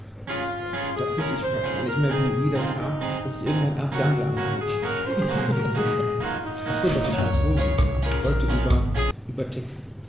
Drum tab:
HH |------------------------|------------------------|------------------------|------------------------|
SD |------------------------|------------------------|------------------------|------------------o-o---|
FT |------------------------|------------------------|------------------------|----------------------o-|
BD |------------------------|------------------------|------------------------|------------------------|

HH |x--x--x--x--x--x--x--x--|
SD |------r-----------r-----|
FT |------------------------|
BD |------o-----------o-----|